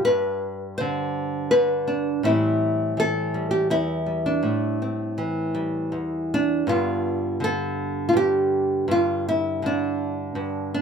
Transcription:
0, 0, Header, 1, 2, 480
1, 0, Start_track
1, 0, Tempo, 736196
1, 27, Time_signature, 3, 2, 24, 8
1, 7048, End_track
2, 0, Start_track
2, 0, Title_t, "Nylon-string guitar"
2, 0, Program_c, 0, 24
2, 0, Note_on_c, 0, 65, 69
2, 31, Note_on_c, 0, 71, 100
2, 46, Note_on_c, 0, 43, 72
2, 266, Note_off_c, 0, 65, 0
2, 507, Note_on_c, 0, 72, 92
2, 524, Note_on_c, 0, 50, 66
2, 976, Note_off_c, 0, 71, 0
2, 979, Note_off_c, 0, 50, 0
2, 981, Note_off_c, 0, 72, 0
2, 984, Note_on_c, 0, 71, 98
2, 987, Note_on_c, 0, 50, 60
2, 1223, Note_on_c, 0, 62, 81
2, 1432, Note_off_c, 0, 50, 0
2, 1438, Note_off_c, 0, 43, 0
2, 1456, Note_on_c, 0, 45, 73
2, 1459, Note_off_c, 0, 62, 0
2, 1459, Note_off_c, 0, 71, 0
2, 1462, Note_on_c, 0, 52, 47
2, 1465, Note_on_c, 0, 55, 46
2, 1468, Note_on_c, 0, 64, 89
2, 1473, Note_on_c, 0, 60, 48
2, 1934, Note_off_c, 0, 52, 0
2, 1937, Note_on_c, 0, 52, 59
2, 1939, Note_off_c, 0, 64, 0
2, 1954, Note_on_c, 0, 69, 100
2, 2177, Note_off_c, 0, 55, 0
2, 2179, Note_on_c, 0, 55, 48
2, 2285, Note_off_c, 0, 69, 0
2, 2287, Note_on_c, 0, 67, 84
2, 2410, Note_off_c, 0, 67, 0
2, 2413, Note_off_c, 0, 45, 0
2, 2414, Note_on_c, 0, 40, 64
2, 2419, Note_on_c, 0, 64, 98
2, 2647, Note_off_c, 0, 55, 0
2, 2649, Note_on_c, 0, 55, 39
2, 2774, Note_off_c, 0, 60, 0
2, 2777, Note_on_c, 0, 62, 77
2, 2866, Note_off_c, 0, 52, 0
2, 2886, Note_on_c, 0, 45, 63
2, 2892, Note_off_c, 0, 64, 0
2, 2894, Note_off_c, 0, 40, 0
2, 2900, Note_on_c, 0, 64, 82
2, 3138, Note_off_c, 0, 62, 0
2, 3142, Note_on_c, 0, 60, 46
2, 3376, Note_on_c, 0, 52, 64
2, 3608, Note_off_c, 0, 55, 0
2, 3616, Note_on_c, 0, 55, 51
2, 3858, Note_off_c, 0, 45, 0
2, 3859, Note_on_c, 0, 40, 56
2, 4131, Note_off_c, 0, 60, 0
2, 4133, Note_on_c, 0, 62, 86
2, 4319, Note_off_c, 0, 52, 0
2, 4345, Note_off_c, 0, 40, 0
2, 4348, Note_on_c, 0, 43, 76
2, 4351, Note_off_c, 0, 64, 0
2, 4354, Note_off_c, 0, 55, 0
2, 4354, Note_on_c, 0, 50, 45
2, 4356, Note_off_c, 0, 62, 0
2, 4357, Note_on_c, 0, 59, 42
2, 4362, Note_on_c, 0, 62, 49
2, 4364, Note_on_c, 0, 65, 93
2, 4818, Note_off_c, 0, 50, 0
2, 4826, Note_on_c, 0, 50, 58
2, 4838, Note_off_c, 0, 65, 0
2, 4851, Note_on_c, 0, 69, 106
2, 5270, Note_off_c, 0, 69, 0
2, 5273, Note_on_c, 0, 65, 75
2, 5301, Note_off_c, 0, 43, 0
2, 5304, Note_on_c, 0, 43, 66
2, 5315, Note_off_c, 0, 65, 0
2, 5324, Note_on_c, 0, 67, 104
2, 5772, Note_off_c, 0, 62, 0
2, 5786, Note_off_c, 0, 43, 0
2, 5788, Note_on_c, 0, 43, 71
2, 5799, Note_off_c, 0, 67, 0
2, 5811, Note_on_c, 0, 65, 94
2, 5831, Note_off_c, 0, 59, 0
2, 6042, Note_off_c, 0, 65, 0
2, 6054, Note_on_c, 0, 64, 88
2, 6267, Note_off_c, 0, 50, 0
2, 6275, Note_on_c, 0, 50, 60
2, 6299, Note_on_c, 0, 62, 80
2, 6747, Note_off_c, 0, 43, 0
2, 6749, Note_on_c, 0, 43, 55
2, 6763, Note_off_c, 0, 64, 0
2, 6997, Note_off_c, 0, 62, 0
2, 7005, Note_on_c, 0, 62, 81
2, 7048, Note_off_c, 0, 43, 0
2, 7048, Note_off_c, 0, 50, 0
2, 7048, Note_off_c, 0, 62, 0
2, 7048, End_track
0, 0, End_of_file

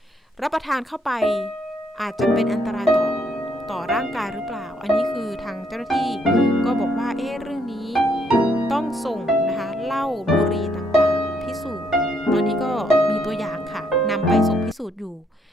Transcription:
0, 0, Header, 1, 2, 480
1, 0, Start_track
1, 0, Key_signature, -3, "minor"
1, 0, Tempo, 1010101
1, 1070, Time_signature, 4, 2, 24, 8
1, 3476, Tempo, 995025
1, 7046, End_track
2, 0, Start_track
2, 0, Title_t, "Upright piano"
2, 0, Program_c, 0, 0
2, 579, Note_on_c, 0, 75, 62
2, 1040, Note_on_c, 0, 48, 47
2, 1046, Note_off_c, 0, 75, 0
2, 1053, Note_on_c, 0, 74, 65
2, 1056, Note_on_c, 0, 55, 42
2, 1074, Note_on_c, 0, 58, 41
2, 1093, Note_on_c, 0, 63, 50
2, 1127, Note_off_c, 0, 74, 0
2, 1162, Control_c, 0, 64, 127
2, 1363, Note_on_c, 0, 75, 85
2, 1847, Note_on_c, 0, 77, 67
2, 1878, Note_off_c, 0, 75, 0
2, 2322, Note_off_c, 0, 77, 0
2, 2325, Note_on_c, 0, 75, 73
2, 2804, Note_on_c, 0, 79, 79
2, 2837, Note_off_c, 0, 75, 0
2, 2844, Note_off_c, 0, 79, 0
2, 2971, Note_on_c, 0, 43, 47
2, 2975, Note_on_c, 0, 77, 75
2, 2985, Note_off_c, 0, 48, 0
2, 2991, Note_on_c, 0, 53, 45
2, 2993, Note_off_c, 0, 55, 0
2, 3001, Note_off_c, 0, 58, 0
2, 3006, Control_c, 0, 64, 0
2, 3008, Note_on_c, 0, 58, 44
2, 3011, Note_off_c, 0, 63, 0
2, 3023, Note_on_c, 0, 61, 53
2, 3087, Control_c, 0, 64, 127
2, 3446, Note_off_c, 0, 77, 0
2, 3784, Note_on_c, 0, 79, 78
2, 3946, Note_off_c, 0, 43, 0
2, 3953, Note_on_c, 0, 82, 86
2, 3956, Note_off_c, 0, 53, 0
2, 3956, Note_off_c, 0, 58, 0
2, 3957, Note_on_c, 0, 48, 43
2, 3959, Note_off_c, 0, 79, 0
2, 3960, Note_on_c, 0, 55, 40
2, 3964, Note_on_c, 0, 58, 42
2, 3964, Note_on_c, 0, 64, 51
2, 3966, Control_c, 0, 64, 0
2, 3973, Note_off_c, 0, 61, 0
2, 4063, Control_c, 0, 64, 127
2, 4416, Note_off_c, 0, 82, 0
2, 4425, Note_on_c, 0, 76, 73
2, 4904, Note_on_c, 0, 41, 47
2, 4908, Note_on_c, 0, 74, 81
2, 4911, Note_on_c, 0, 53, 44
2, 4914, Note_off_c, 0, 48, 0
2, 4916, Note_off_c, 0, 55, 0
2, 4918, Note_off_c, 0, 58, 0
2, 4918, Note_off_c, 0, 64, 0
2, 4921, Note_on_c, 0, 56, 45
2, 4922, Control_c, 0, 64, 0
2, 4924, Note_off_c, 0, 76, 0
2, 4927, Note_on_c, 0, 63, 55
2, 4980, Note_off_c, 0, 74, 0
2, 5013, Control_c, 0, 64, 127
2, 5226, Note_on_c, 0, 75, 89
2, 5700, Note_on_c, 0, 77, 79
2, 5719, Note_off_c, 0, 75, 0
2, 5857, Note_off_c, 0, 56, 0
2, 5864, Note_on_c, 0, 56, 40
2, 5871, Note_on_c, 0, 60, 34
2, 5879, Note_on_c, 0, 65, 42
2, 6171, Note_on_c, 0, 75, 89
2, 6196, Note_off_c, 0, 77, 0
2, 6661, Note_on_c, 0, 72, 66
2, 6678, Note_off_c, 0, 75, 0
2, 6805, Note_off_c, 0, 41, 0
2, 6812, Note_on_c, 0, 41, 51
2, 6820, Note_off_c, 0, 53, 0
2, 6827, Note_on_c, 0, 53, 46
2, 6833, Note_off_c, 0, 56, 0
2, 6833, Note_on_c, 0, 79, 70
2, 6836, Note_off_c, 0, 72, 0
2, 6837, Note_off_c, 0, 60, 0
2, 6841, Note_off_c, 0, 63, 0
2, 6841, Note_off_c, 0, 65, 0
2, 6843, Control_c, 0, 64, 0
2, 6845, Note_on_c, 0, 57, 46
2, 6862, Note_on_c, 0, 63, 54
2, 6915, Control_c, 0, 64, 127
2, 7046, Note_off_c, 0, 41, 0
2, 7046, Note_off_c, 0, 53, 0
2, 7046, Note_off_c, 0, 57, 0
2, 7046, Note_off_c, 0, 63, 0
2, 7046, Note_off_c, 0, 79, 0
2, 7046, End_track
0, 0, End_of_file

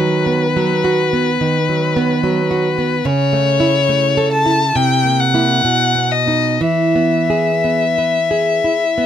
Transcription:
0, 0, Header, 1, 3, 480
1, 0, Start_track
1, 0, Key_signature, 4, "major"
1, 0, Tempo, 837989
1, 1754, Time_signature, 4, 2, 24, 8
1, 2231, Tempo, 877193
1, 3191, Tempo, 963082
1, 3671, Tempo, 1008403
1, 4836, End_track
2, 0, Start_track
2, 0, Title_t, "Violin"
2, 0, Program_c, 0, 40
2, 0, Note_on_c, 0, 71, 49
2, 1749, Note_on_c, 0, 73, 69
2, 1758, Note_off_c, 0, 71, 0
2, 2460, Note_off_c, 0, 73, 0
2, 2463, Note_on_c, 0, 81, 73
2, 2700, Note_on_c, 0, 79, 67
2, 2708, Note_off_c, 0, 81, 0
2, 2944, Note_on_c, 0, 78, 65
2, 2953, Note_off_c, 0, 79, 0
2, 3421, Note_on_c, 0, 75, 56
2, 3428, Note_off_c, 0, 78, 0
2, 3670, Note_on_c, 0, 76, 52
2, 3677, Note_off_c, 0, 75, 0
2, 4836, Note_off_c, 0, 76, 0
2, 4836, End_track
3, 0, Start_track
3, 0, Title_t, "Nylon-string guitar"
3, 0, Program_c, 1, 24
3, 0, Note_on_c, 1, 51, 45
3, 0, Note_on_c, 1, 54, 39
3, 151, Note_on_c, 1, 59, 39
3, 254, Note_off_c, 1, 54, 0
3, 323, Note_on_c, 1, 54, 41
3, 416, Note_off_c, 1, 59, 0
3, 483, Note_on_c, 1, 66, 39
3, 581, Note_off_c, 1, 54, 0
3, 648, Note_on_c, 1, 59, 43
3, 741, Note_off_c, 1, 66, 0
3, 781, Note_off_c, 1, 51, 0
3, 807, Note_on_c, 1, 51, 46
3, 902, Note_off_c, 1, 59, 0
3, 968, Note_on_c, 1, 54, 39
3, 1125, Note_on_c, 1, 59, 47
3, 1222, Note_off_c, 1, 54, 0
3, 1280, Note_on_c, 1, 54, 48
3, 1379, Note_off_c, 1, 59, 0
3, 1437, Note_on_c, 1, 66, 44
3, 1534, Note_off_c, 1, 54, 0
3, 1593, Note_on_c, 1, 59, 43
3, 1689, Note_off_c, 1, 66, 0
3, 1732, Note_off_c, 1, 51, 0
3, 1748, Note_on_c, 1, 49, 59
3, 1752, Note_off_c, 1, 59, 0
3, 1907, Note_on_c, 1, 57, 43
3, 2062, Note_on_c, 1, 64, 46
3, 2164, Note_off_c, 1, 57, 0
3, 2228, Note_on_c, 1, 57, 44
3, 2320, Note_off_c, 1, 64, 0
3, 2383, Note_on_c, 1, 69, 45
3, 2479, Note_off_c, 1, 57, 0
3, 2539, Note_on_c, 1, 64, 47
3, 2637, Note_off_c, 1, 69, 0
3, 2678, Note_off_c, 1, 49, 0
3, 2700, Note_off_c, 1, 64, 0
3, 2702, Note_on_c, 1, 48, 59
3, 2860, Note_on_c, 1, 58, 37
3, 3015, Note_off_c, 1, 58, 0
3, 3021, Note_on_c, 1, 58, 38
3, 3025, Note_on_c, 1, 64, 42
3, 3172, Note_off_c, 1, 58, 0
3, 3173, Note_off_c, 1, 64, 0
3, 3176, Note_off_c, 1, 48, 0
3, 3188, Note_on_c, 1, 47, 51
3, 3342, Note_on_c, 1, 59, 35
3, 3493, Note_off_c, 1, 59, 0
3, 3499, Note_on_c, 1, 59, 33
3, 3503, Note_on_c, 1, 63, 39
3, 3651, Note_off_c, 1, 59, 0
3, 3653, Note_off_c, 1, 63, 0
3, 3655, Note_off_c, 1, 47, 0
3, 3669, Note_on_c, 1, 52, 43
3, 3833, Note_on_c, 1, 59, 36
3, 3998, Note_on_c, 1, 68, 35
3, 4094, Note_off_c, 1, 59, 0
3, 4162, Note_on_c, 1, 59, 32
3, 4255, Note_off_c, 1, 68, 0
3, 4323, Note_on_c, 1, 71, 33
3, 4415, Note_off_c, 1, 59, 0
3, 4478, Note_on_c, 1, 68, 36
3, 4573, Note_off_c, 1, 71, 0
3, 4614, Note_off_c, 1, 52, 0
3, 4638, Note_on_c, 1, 64, 32
3, 4729, Note_off_c, 1, 68, 0
3, 4797, Note_on_c, 1, 59, 29
3, 4836, Note_off_c, 1, 59, 0
3, 4836, Note_off_c, 1, 64, 0
3, 4836, End_track
0, 0, End_of_file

